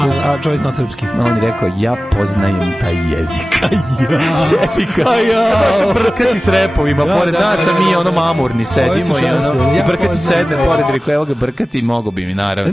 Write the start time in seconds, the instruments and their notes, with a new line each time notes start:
Already playing: tanpura F2 C3 F3
0.10 sitar E4, tabla na, tabla ge
0.35 sitar F4
0.50 tanpura F3
0.56 sitar F4, tabla tin, tabla ge
0.79 tabla na
0.91 tabla ke
1.02 sitar D4, tabla na
1.07 tanpura F2
1.24 sitar E4, tabla na
1.47 sitar F4, tabla na
1.65 tanpura C3
1.92 sitar C4, tabla te
2.04 tabla te
2.11 sitar E4, tabla ke
2.16 sitar D4
2.23 tanpura F3, tabla te
2.37 sitar E4, tabla na, tabla ge
2.60 sitar G4, tabla ge
2.80 tanpura F3, sitar F4, tabla te
2.94 tabla te
3.05 tabla ke
3.16 tabla te
3.27 sitar E4, tabla na, tabla ge
3.37 tanpura F2
3.51 sitar F4
3.73 sitar F4, tabla tin, tabla ge
3.93 tanpura C3, tabla na
3.98 sitar C4
4.09 sitar D4
4.19 sitar E4, tabla na
4.32 sitar C4
4.43 sitar F3
4.50 tanpura F3
4.55 sitar G3
4.64 sitar A3, tabla na
4.87 sitar F4
5.03 sitar A3
5.07 tanpura F3, sitar G3 F4, tabla te
5.20 tabla te
5.32 sitar F4, tabla ke
5.43 tabla te
5.54 sitar A3 F4, tabla na, tabla ge
5.63 tanpura F2
5.76 sitar F4, tabla te
5.99 sitar B3 F4, tabla na, tabla ge
6.17 tanpura C3, sitar B3
6.22 sitar A3 F4, tabla te
6.44 tanpura C3, sitar A3, tabla na, tabla ge
6.68 sitar F4
6.88 sitar F4, tabla tin, tabla ge
7.01 tanpura F3
7.34 sitar B3, tabla na
7.51 sitar F3
7.57 sitar E3, tanpura F3
7.79 sitar F4, tabla na
8.02 sitar F4
8.15 tanpura F2
8.24 sitar G3, tabla te
8.36 tabla te
8.47 sitar F4, tabla ke
8.58 tabla te
8.64 sitar B3
8.70 tanpura C3, sitar A3, tabla na, tabla ge
8.92 tabla ge
9.14 sitar B3, tabla te
9.25 tanpura F3, tabla te
9.35 sitar A3, tabla ke
9.48 tabla te
9.53 sitar B3
9.58 sitar A3, tabla na, tabla ge
9.81 tanpura F3, sitar F4
10.03 sitar F4, tabla tin, tabla ge
10.25 sitar B3, tabla na
10.35 sitar D4 E4
10.40 tanpura F2
10.47 sitar E4, tabla na
10.58 sitar C4
10.69 sitar A3, tabla na
10.81 sitar G3
10.92 sitar F3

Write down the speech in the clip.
A, a čovjek zna srpski. A on je rekao, ja poznajem taj jezik. ja. Jebika. A ja. Baš brkati s repovima, Da, pored da, nas, da, a mi da, ono mamurni sedimo su i ono, Ja brkati poznajem sedne pored, rekao, evo ga brkati, mogo bi mi naravno.